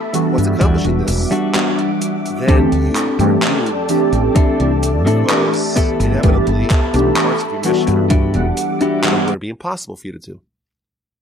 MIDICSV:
0, 0, Header, 1, 7, 480
1, 0, Start_track
1, 0, Key_signature, 1, "major"
1, 0, Tempo, 937500
1, 1272, Time_signature, 4, 2, 24, 8
1, 4787, End_track
2, 0, Start_track
2, 0, Title_t, "String machine"
2, 0, Program_c, 0, 50
2, 0, Note_on_c, 0, 69, 75
2, 0, Note_on_c, 0, 76, 68
2, 0, Note_on_c, 0, 81, 74
2, 0, Note_on_c, 0, 83, 85
2, 293, Note_off_c, 0, 69, 0
2, 301, Note_off_c, 0, 81, 0
2, 301, Note_off_c, 0, 83, 0
2, 312, Note_on_c, 0, 55, 79
2, 312, Note_on_c, 0, 78, 69
2, 313, Note_on_c, 0, 86, 89
2, 1252, Note_off_c, 0, 76, 0
2, 1263, Note_off_c, 0, 55, 0
2, 1263, Note_off_c, 0, 78, 0
2, 1263, Note_off_c, 0, 86, 0
2, 1275, Note_on_c, 0, 69, 83
2, 1275, Note_on_c, 0, 79, 74
2, 1275, Note_on_c, 0, 81, 94
2, 1276, Note_on_c, 0, 74, 77
2, 2224, Note_off_c, 0, 79, 0
2, 2233, Note_on_c, 0, 76, 77
2, 2937, Note_off_c, 0, 69, 0
2, 2937, Note_off_c, 0, 74, 0
2, 2937, Note_off_c, 0, 81, 0
2, 2953, Note_on_c, 0, 83, 82
2, 2954, Note_on_c, 0, 69, 78
2, 2954, Note_on_c, 0, 81, 68
2, 4134, Note_off_c, 0, 76, 0
2, 4141, Note_off_c, 0, 69, 0
2, 4141, Note_off_c, 0, 81, 0
2, 4141, Note_off_c, 0, 83, 0
2, 4155, Note_on_c, 0, 55, 81
2, 4156, Note_on_c, 0, 78, 73
2, 4156, Note_on_c, 0, 86, 89
2, 4158, Note_on_c, 0, 76, 74
2, 4787, Note_off_c, 0, 55, 0
2, 4787, Note_off_c, 0, 76, 0
2, 4787, Note_off_c, 0, 78, 0
2, 4787, Note_off_c, 0, 86, 0
2, 4787, End_track
3, 0, Start_track
3, 0, Title_t, "Clean electric guitar"
3, 0, Program_c, 1, 27
3, 306, Note_on_c, 1, 55, 86
3, 310, Note_on_c, 1, 62, 78
3, 314, Note_on_c, 1, 66, 91
3, 432, Note_off_c, 1, 55, 0
3, 433, Note_off_c, 1, 62, 0
3, 435, Note_off_c, 1, 66, 0
3, 670, Note_on_c, 1, 55, 89
3, 674, Note_on_c, 1, 62, 82
3, 677, Note_on_c, 1, 66, 101
3, 971, Note_off_c, 1, 55, 0
3, 973, Note_off_c, 1, 62, 0
3, 975, Note_off_c, 1, 66, 0
3, 1268, Note_on_c, 1, 60, 113
3, 1271, Note_on_c, 1, 62, 103
3, 1274, Note_on_c, 1, 67, 98
3, 1276, Note_on_c, 1, 69, 122
3, 1750, Note_off_c, 1, 60, 0
3, 1752, Note_off_c, 1, 62, 0
3, 1753, Note_off_c, 1, 67, 0
3, 1754, Note_off_c, 1, 69, 0
3, 2226, Note_on_c, 1, 60, 78
3, 2230, Note_on_c, 1, 62, 76
3, 2232, Note_on_c, 1, 64, 81
3, 2235, Note_on_c, 1, 69, 89
3, 2410, Note_off_c, 1, 60, 0
3, 2412, Note_off_c, 1, 62, 0
3, 2413, Note_off_c, 1, 64, 0
3, 2415, Note_off_c, 1, 69, 0
3, 2592, Note_on_c, 1, 60, 89
3, 2594, Note_on_c, 1, 62, 84
3, 2597, Note_on_c, 1, 64, 87
3, 2600, Note_on_c, 1, 69, 101
3, 2772, Note_off_c, 1, 60, 0
3, 2773, Note_off_c, 1, 62, 0
3, 2775, Note_off_c, 1, 64, 0
3, 2776, Note_off_c, 1, 69, 0
3, 2948, Note_on_c, 1, 59, 97
3, 2952, Note_on_c, 1, 64, 89
3, 2954, Note_on_c, 1, 67, 87
3, 2957, Note_on_c, 1, 69, 109
3, 3719, Note_off_c, 1, 59, 0
3, 3721, Note_off_c, 1, 64, 0
3, 3722, Note_off_c, 1, 67, 0
3, 3724, Note_off_c, 1, 69, 0
3, 4147, Note_on_c, 1, 62, 84
3, 4150, Note_on_c, 1, 64, 77
3, 4153, Note_on_c, 1, 66, 76
3, 4155, Note_on_c, 1, 67, 92
3, 4331, Note_off_c, 1, 62, 0
3, 4332, Note_off_c, 1, 64, 0
3, 4334, Note_off_c, 1, 66, 0
3, 4335, Note_off_c, 1, 67, 0
3, 4510, Note_on_c, 1, 62, 94
3, 4514, Note_on_c, 1, 64, 85
3, 4516, Note_on_c, 1, 66, 85
3, 4519, Note_on_c, 1, 67, 99
3, 4691, Note_off_c, 1, 62, 0
3, 4693, Note_off_c, 1, 64, 0
3, 4694, Note_off_c, 1, 66, 0
3, 4696, Note_off_c, 1, 67, 0
3, 4787, End_track
4, 0, Start_track
4, 0, Title_t, "Synth keys"
4, 0, Program_c, 2, 88
4, 66, Note_on_c, 2, 52, 90
4, 68, Note_on_c, 2, 55, 80
4, 71, Note_on_c, 2, 59, 81
4, 72, Note_on_c, 2, 62, 84
4, 75, Note_on_c, 2, 66, 93
4, 402, Note_off_c, 2, 52, 0
4, 403, Note_off_c, 2, 55, 0
4, 404, Note_off_c, 2, 59, 0
4, 405, Note_off_c, 2, 62, 0
4, 406, Note_off_c, 2, 66, 0
4, 427, Note_on_c, 2, 52, 70
4, 428, Note_on_c, 2, 55, 64
4, 431, Note_on_c, 2, 59, 67
4, 433, Note_on_c, 2, 62, 65
4, 435, Note_on_c, 2, 66, 77
4, 760, Note_off_c, 2, 52, 0
4, 761, Note_off_c, 2, 55, 0
4, 762, Note_off_c, 2, 59, 0
4, 763, Note_off_c, 2, 62, 0
4, 764, Note_off_c, 2, 66, 0
4, 785, Note_on_c, 2, 52, 75
4, 787, Note_on_c, 2, 55, 73
4, 789, Note_on_c, 2, 59, 69
4, 790, Note_on_c, 2, 62, 71
4, 793, Note_on_c, 2, 66, 85
4, 1241, Note_off_c, 2, 52, 0
4, 1241, Note_off_c, 2, 55, 0
4, 1242, Note_off_c, 2, 59, 0
4, 1243, Note_off_c, 2, 62, 0
4, 1244, Note_off_c, 2, 66, 0
4, 1267, Note_on_c, 2, 52, 97
4, 1269, Note_on_c, 2, 57, 83
4, 1271, Note_on_c, 2, 60, 86
4, 1273, Note_on_c, 2, 62, 87
4, 1275, Note_on_c, 2, 67, 109
4, 1385, Note_off_c, 2, 52, 0
4, 1386, Note_off_c, 2, 57, 0
4, 1387, Note_off_c, 2, 60, 0
4, 1388, Note_off_c, 2, 62, 0
4, 1389, Note_off_c, 2, 67, 0
4, 1632, Note_on_c, 2, 52, 84
4, 1633, Note_on_c, 2, 57, 76
4, 1636, Note_on_c, 2, 60, 80
4, 1638, Note_on_c, 2, 62, 80
4, 1639, Note_on_c, 2, 67, 93
4, 1813, Note_off_c, 2, 52, 0
4, 1814, Note_off_c, 2, 57, 0
4, 1815, Note_off_c, 2, 60, 0
4, 1816, Note_off_c, 2, 62, 0
4, 1817, Note_off_c, 2, 67, 0
4, 1988, Note_on_c, 2, 52, 87
4, 1990, Note_on_c, 2, 57, 81
4, 1992, Note_on_c, 2, 60, 84
4, 1993, Note_on_c, 2, 62, 81
4, 1996, Note_on_c, 2, 67, 100
4, 2323, Note_off_c, 2, 52, 0
4, 2324, Note_off_c, 2, 57, 0
4, 2325, Note_off_c, 2, 60, 0
4, 2326, Note_off_c, 2, 62, 0
4, 2327, Note_off_c, 2, 67, 0
4, 2352, Note_on_c, 2, 52, 69
4, 2354, Note_on_c, 2, 57, 66
4, 2356, Note_on_c, 2, 60, 69
4, 2358, Note_on_c, 2, 62, 63
4, 2360, Note_on_c, 2, 67, 80
4, 2683, Note_off_c, 2, 52, 0
4, 2684, Note_off_c, 2, 57, 0
4, 2685, Note_off_c, 2, 60, 0
4, 2686, Note_off_c, 2, 62, 0
4, 2687, Note_off_c, 2, 67, 0
4, 2710, Note_on_c, 2, 52, 75
4, 2712, Note_on_c, 2, 57, 72
4, 2714, Note_on_c, 2, 71, 72
4, 2715, Note_on_c, 2, 62, 71
4, 2718, Note_on_c, 2, 67, 86
4, 3163, Note_off_c, 2, 52, 0
4, 3164, Note_off_c, 2, 57, 0
4, 3165, Note_off_c, 2, 62, 0
4, 3165, Note_off_c, 2, 71, 0
4, 3167, Note_off_c, 2, 67, 0
4, 3188, Note_on_c, 2, 52, 95
4, 3189, Note_on_c, 2, 57, 84
4, 3192, Note_on_c, 2, 59, 89
4, 3194, Note_on_c, 2, 62, 86
4, 3195, Note_on_c, 2, 67, 98
4, 3305, Note_off_c, 2, 52, 0
4, 3306, Note_off_c, 2, 57, 0
4, 3307, Note_off_c, 2, 59, 0
4, 3308, Note_off_c, 2, 62, 0
4, 3309, Note_off_c, 2, 67, 0
4, 3552, Note_on_c, 2, 52, 86
4, 3554, Note_on_c, 2, 57, 77
4, 3556, Note_on_c, 2, 59, 80
4, 3558, Note_on_c, 2, 62, 82
4, 3560, Note_on_c, 2, 67, 96
4, 3734, Note_off_c, 2, 52, 0
4, 3735, Note_off_c, 2, 57, 0
4, 3736, Note_off_c, 2, 59, 0
4, 3737, Note_off_c, 2, 62, 0
4, 3737, Note_off_c, 2, 67, 0
4, 3909, Note_on_c, 2, 52, 88
4, 3911, Note_on_c, 2, 55, 79
4, 3913, Note_on_c, 2, 59, 79
4, 3915, Note_on_c, 2, 62, 84
4, 3918, Note_on_c, 2, 66, 95
4, 4244, Note_off_c, 2, 52, 0
4, 4244, Note_off_c, 2, 55, 0
4, 4246, Note_off_c, 2, 59, 0
4, 4247, Note_off_c, 2, 62, 0
4, 4248, Note_off_c, 2, 66, 0
4, 4271, Note_on_c, 2, 52, 75
4, 4273, Note_on_c, 2, 55, 66
4, 4275, Note_on_c, 2, 59, 66
4, 4277, Note_on_c, 2, 62, 66
4, 4279, Note_on_c, 2, 78, 82
4, 4602, Note_off_c, 2, 52, 0
4, 4604, Note_off_c, 2, 55, 0
4, 4604, Note_off_c, 2, 59, 0
4, 4605, Note_off_c, 2, 62, 0
4, 4606, Note_off_c, 2, 78, 0
4, 4628, Note_on_c, 2, 52, 75
4, 4630, Note_on_c, 2, 55, 73
4, 4633, Note_on_c, 2, 59, 73
4, 4633, Note_on_c, 2, 62, 70
4, 4637, Note_on_c, 2, 78, 82
4, 4787, Note_off_c, 2, 52, 0
4, 4787, Note_off_c, 2, 55, 0
4, 4787, Note_off_c, 2, 59, 0
4, 4787, Note_off_c, 2, 62, 0
4, 4787, Note_off_c, 2, 78, 0
4, 4787, End_track
5, 0, Start_track
5, 0, Title_t, "Fretless electric bass"
5, 0, Program_c, 3, 35
5, 193, Note_on_c, 3, 43, 81
5, 273, Note_off_c, 3, 43, 0
5, 310, Note_on_c, 3, 40, 76
5, 393, Note_off_c, 3, 40, 0
5, 433, Note_on_c, 3, 28, 79
5, 513, Note_off_c, 3, 28, 0
5, 553, Note_on_c, 3, 28, 89
5, 634, Note_off_c, 3, 28, 0
5, 1271, Note_on_c, 3, 38, 91
5, 1354, Note_off_c, 3, 38, 0
5, 1393, Note_on_c, 3, 38, 84
5, 1472, Note_off_c, 3, 38, 0
5, 1632, Note_on_c, 3, 43, 102
5, 1712, Note_off_c, 3, 43, 0
5, 2111, Note_on_c, 3, 33, 83
5, 2192, Note_off_c, 3, 33, 0
5, 2354, Note_on_c, 3, 36, 82
5, 2593, Note_off_c, 3, 36, 0
5, 2593, Note_on_c, 3, 45, 93
5, 2673, Note_off_c, 3, 45, 0
5, 3071, Note_on_c, 3, 31, 97
5, 3152, Note_off_c, 3, 31, 0
5, 3192, Note_on_c, 3, 31, 90
5, 3274, Note_off_c, 3, 31, 0
5, 3314, Note_on_c, 3, 31, 83
5, 3393, Note_off_c, 3, 31, 0
5, 3553, Note_on_c, 3, 35, 104
5, 3633, Note_off_c, 3, 35, 0
5, 4033, Note_on_c, 3, 43, 82
5, 4273, Note_on_c, 3, 28, 91
5, 4281, Note_off_c, 3, 43, 0
5, 4353, Note_off_c, 3, 28, 0
5, 4787, End_track
6, 0, Start_track
6, 0, Title_t, "Muted clean electric guitar strokes"
6, 67, Note_on_c, 9, 29, 34
6, 118, Note_off_c, 9, 29, 0
6, 547, Note_on_c, 9, 29, 36
6, 598, Note_off_c, 9, 29, 0
6, 4787, End_track
7, 0, Start_track
7, 0, Title_t, "Drums"
7, 71, Note_on_c, 9, 42, 66
7, 71, Note_on_c, 9, 69, 64
7, 122, Note_off_c, 9, 42, 0
7, 122, Note_off_c, 9, 69, 0
7, 195, Note_on_c, 9, 42, 39
7, 195, Note_on_c, 9, 69, 38
7, 247, Note_off_c, 9, 42, 0
7, 247, Note_off_c, 9, 69, 0
7, 311, Note_on_c, 9, 36, 114
7, 312, Note_on_c, 9, 42, 92
7, 312, Note_on_c, 9, 69, 30
7, 363, Note_off_c, 9, 36, 0
7, 364, Note_off_c, 9, 42, 0
7, 364, Note_off_c, 9, 69, 0
7, 433, Note_on_c, 9, 42, 41
7, 484, Note_off_c, 9, 42, 0
7, 552, Note_on_c, 9, 42, 68
7, 552, Note_on_c, 9, 69, 69
7, 603, Note_off_c, 9, 42, 0
7, 603, Note_off_c, 9, 69, 0
7, 674, Note_on_c, 9, 42, 42
7, 674, Note_on_c, 9, 69, 39
7, 725, Note_off_c, 9, 42, 0
7, 725, Note_off_c, 9, 69, 0
7, 792, Note_on_c, 9, 39, 117
7, 792, Note_on_c, 9, 42, 98
7, 792, Note_on_c, 9, 69, 30
7, 843, Note_off_c, 9, 39, 0
7, 843, Note_off_c, 9, 42, 0
7, 843, Note_off_c, 9, 69, 0
7, 915, Note_on_c, 9, 42, 39
7, 966, Note_off_c, 9, 42, 0
7, 1032, Note_on_c, 9, 42, 65
7, 1032, Note_on_c, 9, 69, 68
7, 1083, Note_off_c, 9, 42, 0
7, 1083, Note_off_c, 9, 69, 0
7, 1155, Note_on_c, 9, 42, 41
7, 1155, Note_on_c, 9, 69, 36
7, 1206, Note_off_c, 9, 42, 0
7, 1206, Note_off_c, 9, 69, 0
7, 1272, Note_on_c, 9, 36, 116
7, 1272, Note_on_c, 9, 42, 101
7, 1272, Note_on_c, 9, 69, 28
7, 1323, Note_off_c, 9, 36, 0
7, 1323, Note_off_c, 9, 42, 0
7, 1323, Note_off_c, 9, 69, 0
7, 1394, Note_on_c, 9, 42, 42
7, 1445, Note_off_c, 9, 42, 0
7, 1513, Note_on_c, 9, 39, 62
7, 1513, Note_on_c, 9, 69, 69
7, 1565, Note_off_c, 9, 39, 0
7, 1565, Note_off_c, 9, 69, 0
7, 1636, Note_on_c, 9, 42, 43
7, 1636, Note_on_c, 9, 69, 38
7, 1687, Note_off_c, 9, 42, 0
7, 1687, Note_off_c, 9, 69, 0
7, 1753, Note_on_c, 9, 39, 118
7, 1753, Note_on_c, 9, 42, 96
7, 1753, Note_on_c, 9, 69, 29
7, 1804, Note_off_c, 9, 39, 0
7, 1804, Note_off_c, 9, 42, 0
7, 1804, Note_off_c, 9, 69, 0
7, 1876, Note_on_c, 9, 42, 42
7, 1927, Note_off_c, 9, 42, 0
7, 1991, Note_on_c, 9, 42, 66
7, 1991, Note_on_c, 9, 69, 67
7, 2042, Note_off_c, 9, 42, 0
7, 2042, Note_off_c, 9, 69, 0
7, 2113, Note_on_c, 9, 42, 38
7, 2113, Note_on_c, 9, 69, 37
7, 2164, Note_off_c, 9, 42, 0
7, 2164, Note_off_c, 9, 69, 0
7, 2231, Note_on_c, 9, 42, 100
7, 2231, Note_on_c, 9, 69, 30
7, 2232, Note_on_c, 9, 36, 119
7, 2282, Note_off_c, 9, 42, 0
7, 2282, Note_off_c, 9, 69, 0
7, 2284, Note_off_c, 9, 36, 0
7, 2355, Note_on_c, 9, 42, 42
7, 2406, Note_off_c, 9, 42, 0
7, 2473, Note_on_c, 9, 42, 72
7, 2473, Note_on_c, 9, 69, 68
7, 2524, Note_off_c, 9, 42, 0
7, 2524, Note_off_c, 9, 69, 0
7, 2596, Note_on_c, 9, 42, 43
7, 2596, Note_on_c, 9, 69, 40
7, 2647, Note_off_c, 9, 42, 0
7, 2647, Note_off_c, 9, 69, 0
7, 2712, Note_on_c, 9, 39, 123
7, 2712, Note_on_c, 9, 42, 102
7, 2712, Note_on_c, 9, 69, 31
7, 2763, Note_off_c, 9, 39, 0
7, 2763, Note_off_c, 9, 42, 0
7, 2763, Note_off_c, 9, 69, 0
7, 2835, Note_on_c, 9, 42, 43
7, 2886, Note_off_c, 9, 42, 0
7, 2951, Note_on_c, 9, 42, 69
7, 2951, Note_on_c, 9, 69, 68
7, 2953, Note_on_c, 9, 36, 59
7, 3002, Note_off_c, 9, 42, 0
7, 3002, Note_off_c, 9, 69, 0
7, 3004, Note_off_c, 9, 36, 0
7, 3074, Note_on_c, 9, 42, 42
7, 3074, Note_on_c, 9, 69, 39
7, 3125, Note_off_c, 9, 42, 0
7, 3125, Note_off_c, 9, 69, 0
7, 3191, Note_on_c, 9, 42, 93
7, 3191, Note_on_c, 9, 69, 27
7, 3193, Note_on_c, 9, 36, 127
7, 3242, Note_off_c, 9, 42, 0
7, 3242, Note_off_c, 9, 69, 0
7, 3244, Note_off_c, 9, 36, 0
7, 3312, Note_on_c, 9, 42, 43
7, 3363, Note_off_c, 9, 42, 0
7, 3431, Note_on_c, 9, 39, 68
7, 3431, Note_on_c, 9, 69, 68
7, 3433, Note_on_c, 9, 36, 111
7, 3482, Note_off_c, 9, 39, 0
7, 3482, Note_off_c, 9, 69, 0
7, 3485, Note_off_c, 9, 36, 0
7, 3552, Note_on_c, 9, 42, 43
7, 3552, Note_on_c, 9, 69, 38
7, 3603, Note_off_c, 9, 42, 0
7, 3603, Note_off_c, 9, 69, 0
7, 3669, Note_on_c, 9, 39, 127
7, 3669, Note_on_c, 9, 42, 95
7, 3669, Note_on_c, 9, 69, 29
7, 3720, Note_off_c, 9, 39, 0
7, 3720, Note_off_c, 9, 42, 0
7, 3720, Note_off_c, 9, 69, 0
7, 3792, Note_on_c, 9, 42, 43
7, 3843, Note_off_c, 9, 42, 0
7, 3909, Note_on_c, 9, 42, 69
7, 3909, Note_on_c, 9, 69, 66
7, 3960, Note_off_c, 9, 42, 0
7, 3960, Note_off_c, 9, 69, 0
7, 4031, Note_on_c, 9, 42, 39
7, 4031, Note_on_c, 9, 69, 35
7, 4082, Note_off_c, 9, 42, 0
7, 4082, Note_off_c, 9, 69, 0
7, 4148, Note_on_c, 9, 42, 101
7, 4148, Note_on_c, 9, 69, 30
7, 4153, Note_on_c, 9, 36, 127
7, 4199, Note_off_c, 9, 42, 0
7, 4199, Note_off_c, 9, 69, 0
7, 4204, Note_off_c, 9, 36, 0
7, 4269, Note_on_c, 9, 42, 41
7, 4320, Note_off_c, 9, 42, 0
7, 4388, Note_on_c, 9, 42, 72
7, 4388, Note_on_c, 9, 69, 65
7, 4440, Note_off_c, 9, 42, 0
7, 4440, Note_off_c, 9, 69, 0
7, 4509, Note_on_c, 9, 42, 44
7, 4509, Note_on_c, 9, 69, 38
7, 4560, Note_off_c, 9, 42, 0
7, 4560, Note_off_c, 9, 69, 0
7, 4627, Note_on_c, 9, 39, 127
7, 4627, Note_on_c, 9, 42, 97
7, 4627, Note_on_c, 9, 69, 29
7, 4678, Note_off_c, 9, 39, 0
7, 4678, Note_off_c, 9, 42, 0
7, 4678, Note_off_c, 9, 69, 0
7, 4750, Note_on_c, 9, 42, 43
7, 4787, Note_off_c, 9, 42, 0
7, 4787, End_track
0, 0, End_of_file